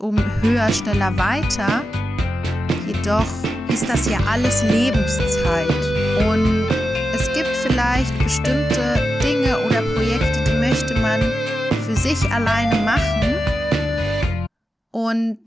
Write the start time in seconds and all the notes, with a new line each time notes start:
0.17 G1 G2 D4, kick, closed hi-hat
0.43 G1 B3, snare, closed hi-hat
0.68 G3, snare, closed hi-hat
0.93 G1 B3, kick, closed hi-hat
1.18 D4, kick, closed hi-hat
1.43 B3, kick, closed hi-hat
1.68 D4, snare, closed hi-hat
1.93 G1 B3, closed hi-hat
2.18 F1 F2 C4, kick, closed hi-hat
2.43 F1 A3, snare, closed hi-hat
2.69 F3, snare, closed hi-hat
2.94 F1 A3, closed hi-hat
3.19 C4, kick, snare
3.44 A3, snare
3.69 C4, snare
3.82 snare
3.94 C2 A3, snare
4.06 snare
4.19 G1 G2 D4, kick, crash
4.44 G1 B3 D5, snare, closed hi-hat
4.69 G3, snare, closed hi-hat
4.94 D2 D4 C5, kick, closed hi-hat
5.20 B3 B4, kick, closed hi-hat
5.45 G3, kick, closed hi-hat
5.69 D2 B3 B4, snare, closed hi-hat
5.95 G1 G3, open hi-hat
6.20 F1 F2 F4 A4, kick, closed hi-hat
6.45 F1 C4, kick, closed hi-hat
6.70 A3 C5, snare, closed hi-hat
6.95 C2 F4, closed hi-hat
7.20 C4, kick, closed hi-hat
7.45 A3, closed hi-hat
7.69 C2 C4, snare, closed hi-hat
7.95 C2 A3, kick, open hi-hat
8.20 D2 D3 A4, kick, closed hi-hat
8.45 D2 D4 D5, closed hi-hat
8.70 C4, snare, closed hi-hat
8.95 A2 A4 C5, kick, closed hi-hat
9.20 D4 B4, kick, closed hi-hat
9.45 C4, kick, closed hi-hat
9.70 A2 D4 A4, snare, closed hi-hat
9.96 C2 C4, open hi-hat
10.21 D2 D3 A4 C5, kick, closed hi-hat
10.46 D2 D4, kick, snare, closed hi-hat
10.71 C4 C5, snare, closed hi-hat
10.96 A2 A4, kick, closed hi-hat
11.21 D4, kick, closed hi-hat
11.46 C4, closed hi-hat
11.71 A2 D4, snare, closed hi-hat
11.96 F1 C4, kick, open hi-hat
12.21 G1 G2 G4, kick, closed hi-hat
12.46 G1 D4 F5, closed hi-hat
12.71 B3, snare, closed hi-hat
12.96 D2 G4 E5, kick, closed hi-hat
13.22 D4 D5, kick, closed hi-hat
13.46 B3, kick, closed hi-hat
13.72 D2 D4 D5, snare, closed hi-hat
13.98 G1 B3, open hi-hat
14.22 F1 F3 F4, kick, closed hi-hat